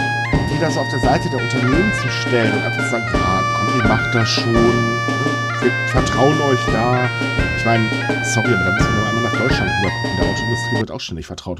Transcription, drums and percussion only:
0, 0, Header, 1, 2, 480
1, 0, Start_track
1, 0, Tempo, 705882
1, 1184, Time_signature, 4, 2, 24, 8
1, 7354, End_track
2, 0, Start_track
2, 0, Title_t, "Drums"
2, 225, Note_on_c, 9, 35, 65
2, 225, Note_on_c, 9, 38, 96
2, 293, Note_off_c, 9, 35, 0
2, 293, Note_off_c, 9, 38, 0
2, 349, Note_on_c, 9, 38, 75
2, 417, Note_off_c, 9, 38, 0
2, 466, Note_on_c, 9, 38, 80
2, 534, Note_off_c, 9, 38, 0
2, 702, Note_on_c, 9, 35, 60
2, 702, Note_on_c, 9, 38, 95
2, 770, Note_off_c, 9, 35, 0
2, 770, Note_off_c, 9, 38, 0
2, 1061, Note_on_c, 9, 38, 80
2, 1129, Note_off_c, 9, 38, 0
2, 1176, Note_on_c, 9, 35, 54
2, 1176, Note_on_c, 9, 38, 83
2, 1244, Note_off_c, 9, 35, 0
2, 1244, Note_off_c, 9, 38, 0
2, 1538, Note_on_c, 9, 38, 73
2, 1606, Note_off_c, 9, 38, 0
2, 1661, Note_on_c, 9, 38, 96
2, 1729, Note_off_c, 9, 38, 0
2, 1779, Note_on_c, 9, 38, 31
2, 1847, Note_off_c, 9, 38, 0
2, 1897, Note_on_c, 9, 38, 75
2, 1965, Note_off_c, 9, 38, 0
2, 2019, Note_on_c, 9, 38, 25
2, 2087, Note_off_c, 9, 38, 0
2, 2136, Note_on_c, 9, 35, 57
2, 2136, Note_on_c, 9, 38, 99
2, 2204, Note_off_c, 9, 35, 0
2, 2204, Note_off_c, 9, 38, 0
2, 2378, Note_on_c, 9, 38, 27
2, 2446, Note_off_c, 9, 38, 0
2, 2500, Note_on_c, 9, 38, 80
2, 2568, Note_off_c, 9, 38, 0
2, 2618, Note_on_c, 9, 35, 51
2, 2618, Note_on_c, 9, 38, 88
2, 2686, Note_off_c, 9, 35, 0
2, 2686, Note_off_c, 9, 38, 0
2, 2861, Note_on_c, 9, 38, 35
2, 2929, Note_off_c, 9, 38, 0
2, 2974, Note_on_c, 9, 38, 86
2, 3042, Note_off_c, 9, 38, 0
2, 3099, Note_on_c, 9, 35, 60
2, 3099, Note_on_c, 9, 38, 105
2, 3167, Note_off_c, 9, 35, 0
2, 3167, Note_off_c, 9, 38, 0
2, 3456, Note_on_c, 9, 38, 88
2, 3524, Note_off_c, 9, 38, 0
2, 3577, Note_on_c, 9, 38, 100
2, 3645, Note_off_c, 9, 38, 0
2, 3822, Note_on_c, 9, 38, 77
2, 3890, Note_off_c, 9, 38, 0
2, 4057, Note_on_c, 9, 35, 66
2, 4057, Note_on_c, 9, 38, 97
2, 4125, Note_off_c, 9, 35, 0
2, 4125, Note_off_c, 9, 38, 0
2, 4182, Note_on_c, 9, 38, 68
2, 4250, Note_off_c, 9, 38, 0
2, 4300, Note_on_c, 9, 38, 74
2, 4368, Note_off_c, 9, 38, 0
2, 4540, Note_on_c, 9, 35, 54
2, 4540, Note_on_c, 9, 38, 94
2, 4608, Note_off_c, 9, 35, 0
2, 4608, Note_off_c, 9, 38, 0
2, 4784, Note_on_c, 9, 38, 31
2, 4852, Note_off_c, 9, 38, 0
2, 4904, Note_on_c, 9, 38, 79
2, 4972, Note_off_c, 9, 38, 0
2, 5022, Note_on_c, 9, 35, 59
2, 5022, Note_on_c, 9, 38, 102
2, 5090, Note_off_c, 9, 35, 0
2, 5090, Note_off_c, 9, 38, 0
2, 5384, Note_on_c, 9, 38, 83
2, 5452, Note_off_c, 9, 38, 0
2, 5504, Note_on_c, 9, 38, 100
2, 5572, Note_off_c, 9, 38, 0
2, 5624, Note_on_c, 9, 38, 30
2, 5692, Note_off_c, 9, 38, 0
2, 5741, Note_on_c, 9, 38, 75
2, 5809, Note_off_c, 9, 38, 0
2, 5862, Note_on_c, 9, 38, 29
2, 5930, Note_off_c, 9, 38, 0
2, 5985, Note_on_c, 9, 35, 64
2, 5985, Note_on_c, 9, 38, 91
2, 6053, Note_off_c, 9, 35, 0
2, 6053, Note_off_c, 9, 38, 0
2, 6226, Note_on_c, 9, 38, 25
2, 6294, Note_off_c, 9, 38, 0
2, 6345, Note_on_c, 9, 38, 80
2, 6413, Note_off_c, 9, 38, 0
2, 6462, Note_on_c, 9, 35, 55
2, 6462, Note_on_c, 9, 38, 95
2, 6530, Note_off_c, 9, 35, 0
2, 6530, Note_off_c, 9, 38, 0
2, 6707, Note_on_c, 9, 38, 29
2, 6775, Note_off_c, 9, 38, 0
2, 6828, Note_on_c, 9, 38, 80
2, 6896, Note_off_c, 9, 38, 0
2, 6946, Note_on_c, 9, 35, 57
2, 6946, Note_on_c, 9, 38, 106
2, 7014, Note_off_c, 9, 35, 0
2, 7014, Note_off_c, 9, 38, 0
2, 7309, Note_on_c, 9, 38, 80
2, 7354, Note_off_c, 9, 38, 0
2, 7354, End_track
0, 0, End_of_file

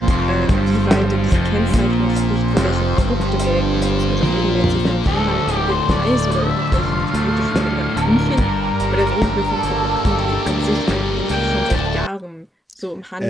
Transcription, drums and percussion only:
0, 0, Header, 1, 2, 480
1, 0, Start_track
1, 0, Key_signature, -1, "minor"
1, 0, Tempo, 831025
1, 1007, Time_signature, 4, 2, 24, 8
1, 6970, End_track
2, 0, Start_track
2, 0, Title_t, "Drums"
2, 46, Note_on_c, 9, 42, 86
2, 47, Note_on_c, 9, 36, 94
2, 104, Note_off_c, 9, 36, 0
2, 104, Note_off_c, 9, 42, 0
2, 283, Note_on_c, 9, 42, 72
2, 285, Note_on_c, 9, 36, 95
2, 341, Note_off_c, 9, 42, 0
2, 343, Note_off_c, 9, 36, 0
2, 525, Note_on_c, 9, 38, 118
2, 525, Note_on_c, 9, 42, 88
2, 583, Note_off_c, 9, 38, 0
2, 583, Note_off_c, 9, 42, 0
2, 763, Note_on_c, 9, 36, 110
2, 763, Note_on_c, 9, 42, 78
2, 821, Note_off_c, 9, 36, 0
2, 821, Note_off_c, 9, 42, 0
2, 1003, Note_on_c, 9, 42, 97
2, 1004, Note_on_c, 9, 36, 92
2, 1060, Note_off_c, 9, 42, 0
2, 1062, Note_off_c, 9, 36, 0
2, 1249, Note_on_c, 9, 42, 66
2, 1307, Note_off_c, 9, 42, 0
2, 1483, Note_on_c, 9, 38, 105
2, 1483, Note_on_c, 9, 42, 97
2, 1541, Note_off_c, 9, 38, 0
2, 1541, Note_off_c, 9, 42, 0
2, 1723, Note_on_c, 9, 36, 112
2, 1724, Note_on_c, 9, 42, 69
2, 1781, Note_off_c, 9, 36, 0
2, 1781, Note_off_c, 9, 42, 0
2, 1847, Note_on_c, 9, 38, 30
2, 1905, Note_off_c, 9, 38, 0
2, 1961, Note_on_c, 9, 42, 97
2, 2019, Note_off_c, 9, 42, 0
2, 2205, Note_on_c, 9, 42, 76
2, 2263, Note_off_c, 9, 42, 0
2, 2442, Note_on_c, 9, 48, 62
2, 2500, Note_off_c, 9, 48, 0
2, 2679, Note_on_c, 9, 45, 84
2, 2737, Note_off_c, 9, 45, 0
2, 2803, Note_on_c, 9, 38, 80
2, 2861, Note_off_c, 9, 38, 0
2, 2922, Note_on_c, 9, 36, 95
2, 2923, Note_on_c, 9, 49, 77
2, 2980, Note_off_c, 9, 36, 0
2, 2981, Note_off_c, 9, 49, 0
2, 3167, Note_on_c, 9, 42, 48
2, 3225, Note_off_c, 9, 42, 0
2, 3402, Note_on_c, 9, 36, 69
2, 3405, Note_on_c, 9, 38, 94
2, 3405, Note_on_c, 9, 42, 68
2, 3460, Note_off_c, 9, 36, 0
2, 3462, Note_off_c, 9, 38, 0
2, 3462, Note_off_c, 9, 42, 0
2, 3648, Note_on_c, 9, 42, 52
2, 3706, Note_off_c, 9, 42, 0
2, 3883, Note_on_c, 9, 36, 103
2, 3886, Note_on_c, 9, 42, 76
2, 3941, Note_off_c, 9, 36, 0
2, 3944, Note_off_c, 9, 42, 0
2, 4126, Note_on_c, 9, 42, 55
2, 4184, Note_off_c, 9, 42, 0
2, 4365, Note_on_c, 9, 38, 87
2, 4365, Note_on_c, 9, 42, 82
2, 4422, Note_off_c, 9, 38, 0
2, 4422, Note_off_c, 9, 42, 0
2, 4603, Note_on_c, 9, 42, 51
2, 4661, Note_off_c, 9, 42, 0
2, 4837, Note_on_c, 9, 42, 69
2, 4843, Note_on_c, 9, 36, 102
2, 4895, Note_off_c, 9, 42, 0
2, 4900, Note_off_c, 9, 36, 0
2, 5082, Note_on_c, 9, 42, 55
2, 5139, Note_off_c, 9, 42, 0
2, 5324, Note_on_c, 9, 36, 73
2, 5324, Note_on_c, 9, 38, 96
2, 5324, Note_on_c, 9, 42, 69
2, 5382, Note_off_c, 9, 36, 0
2, 5382, Note_off_c, 9, 38, 0
2, 5382, Note_off_c, 9, 42, 0
2, 5563, Note_on_c, 9, 42, 64
2, 5621, Note_off_c, 9, 42, 0
2, 5805, Note_on_c, 9, 36, 91
2, 5805, Note_on_c, 9, 42, 69
2, 5862, Note_off_c, 9, 42, 0
2, 5863, Note_off_c, 9, 36, 0
2, 6044, Note_on_c, 9, 42, 56
2, 6102, Note_off_c, 9, 42, 0
2, 6283, Note_on_c, 9, 38, 85
2, 6283, Note_on_c, 9, 42, 69
2, 6341, Note_off_c, 9, 38, 0
2, 6341, Note_off_c, 9, 42, 0
2, 6522, Note_on_c, 9, 42, 54
2, 6580, Note_off_c, 9, 42, 0
2, 6758, Note_on_c, 9, 42, 75
2, 6766, Note_on_c, 9, 36, 81
2, 6816, Note_off_c, 9, 42, 0
2, 6824, Note_off_c, 9, 36, 0
2, 6970, End_track
0, 0, End_of_file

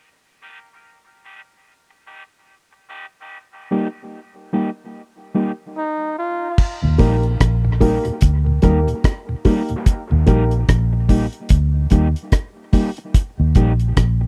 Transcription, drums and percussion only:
0, 0, Header, 1, 2, 480
1, 0, Start_track
1, 0, Key_signature, -3, "major"
1, 0, Tempo, 820793
1, 8, Time_signature, 4, 2, 24, 8
1, 8349, End_track
2, 0, Start_track
2, 0, Title_t, "Drums"
2, 3848, Note_on_c, 9, 49, 99
2, 3849, Note_on_c, 9, 36, 114
2, 3907, Note_off_c, 9, 36, 0
2, 3907, Note_off_c, 9, 49, 0
2, 4084, Note_on_c, 9, 46, 53
2, 4090, Note_on_c, 9, 36, 99
2, 4143, Note_off_c, 9, 46, 0
2, 4148, Note_off_c, 9, 36, 0
2, 4230, Note_on_c, 9, 42, 47
2, 4288, Note_off_c, 9, 42, 0
2, 4330, Note_on_c, 9, 42, 89
2, 4331, Note_on_c, 9, 36, 104
2, 4333, Note_on_c, 9, 37, 106
2, 4389, Note_off_c, 9, 36, 0
2, 4389, Note_off_c, 9, 42, 0
2, 4391, Note_off_c, 9, 37, 0
2, 4568, Note_on_c, 9, 36, 77
2, 4569, Note_on_c, 9, 46, 69
2, 4626, Note_off_c, 9, 36, 0
2, 4628, Note_off_c, 9, 46, 0
2, 4707, Note_on_c, 9, 42, 54
2, 4765, Note_off_c, 9, 42, 0
2, 4800, Note_on_c, 9, 42, 91
2, 4808, Note_on_c, 9, 36, 108
2, 4858, Note_off_c, 9, 42, 0
2, 4867, Note_off_c, 9, 36, 0
2, 5042, Note_on_c, 9, 42, 70
2, 5050, Note_on_c, 9, 36, 86
2, 5100, Note_off_c, 9, 42, 0
2, 5108, Note_off_c, 9, 36, 0
2, 5193, Note_on_c, 9, 42, 45
2, 5252, Note_off_c, 9, 42, 0
2, 5288, Note_on_c, 9, 36, 114
2, 5288, Note_on_c, 9, 42, 78
2, 5293, Note_on_c, 9, 37, 103
2, 5346, Note_off_c, 9, 42, 0
2, 5347, Note_off_c, 9, 36, 0
2, 5352, Note_off_c, 9, 37, 0
2, 5525, Note_on_c, 9, 46, 80
2, 5528, Note_on_c, 9, 36, 90
2, 5583, Note_off_c, 9, 46, 0
2, 5586, Note_off_c, 9, 36, 0
2, 5665, Note_on_c, 9, 42, 45
2, 5723, Note_off_c, 9, 42, 0
2, 5767, Note_on_c, 9, 42, 99
2, 5768, Note_on_c, 9, 36, 113
2, 5825, Note_off_c, 9, 42, 0
2, 5827, Note_off_c, 9, 36, 0
2, 6004, Note_on_c, 9, 42, 70
2, 6009, Note_on_c, 9, 36, 97
2, 6062, Note_off_c, 9, 42, 0
2, 6067, Note_off_c, 9, 36, 0
2, 6148, Note_on_c, 9, 42, 46
2, 6206, Note_off_c, 9, 42, 0
2, 6249, Note_on_c, 9, 42, 91
2, 6250, Note_on_c, 9, 36, 115
2, 6252, Note_on_c, 9, 37, 102
2, 6308, Note_off_c, 9, 42, 0
2, 6309, Note_off_c, 9, 36, 0
2, 6311, Note_off_c, 9, 37, 0
2, 6486, Note_on_c, 9, 36, 76
2, 6487, Note_on_c, 9, 46, 67
2, 6545, Note_off_c, 9, 36, 0
2, 6545, Note_off_c, 9, 46, 0
2, 6624, Note_on_c, 9, 42, 52
2, 6683, Note_off_c, 9, 42, 0
2, 6719, Note_on_c, 9, 42, 91
2, 6728, Note_on_c, 9, 36, 109
2, 6778, Note_off_c, 9, 42, 0
2, 6786, Note_off_c, 9, 36, 0
2, 6960, Note_on_c, 9, 42, 70
2, 6968, Note_on_c, 9, 36, 87
2, 7019, Note_off_c, 9, 42, 0
2, 7027, Note_off_c, 9, 36, 0
2, 7112, Note_on_c, 9, 42, 46
2, 7170, Note_off_c, 9, 42, 0
2, 7204, Note_on_c, 9, 42, 85
2, 7206, Note_on_c, 9, 36, 106
2, 7210, Note_on_c, 9, 37, 102
2, 7263, Note_off_c, 9, 42, 0
2, 7265, Note_off_c, 9, 36, 0
2, 7268, Note_off_c, 9, 37, 0
2, 7444, Note_on_c, 9, 46, 83
2, 7446, Note_on_c, 9, 36, 87
2, 7502, Note_off_c, 9, 46, 0
2, 7505, Note_off_c, 9, 36, 0
2, 7584, Note_on_c, 9, 42, 50
2, 7642, Note_off_c, 9, 42, 0
2, 7687, Note_on_c, 9, 36, 119
2, 7687, Note_on_c, 9, 42, 105
2, 7746, Note_off_c, 9, 36, 0
2, 7746, Note_off_c, 9, 42, 0
2, 7923, Note_on_c, 9, 42, 71
2, 7928, Note_on_c, 9, 36, 98
2, 7982, Note_off_c, 9, 42, 0
2, 7986, Note_off_c, 9, 36, 0
2, 8067, Note_on_c, 9, 42, 47
2, 8126, Note_off_c, 9, 42, 0
2, 8168, Note_on_c, 9, 42, 91
2, 8169, Note_on_c, 9, 36, 105
2, 8171, Note_on_c, 9, 37, 111
2, 8227, Note_off_c, 9, 36, 0
2, 8227, Note_off_c, 9, 42, 0
2, 8230, Note_off_c, 9, 37, 0
2, 8349, End_track
0, 0, End_of_file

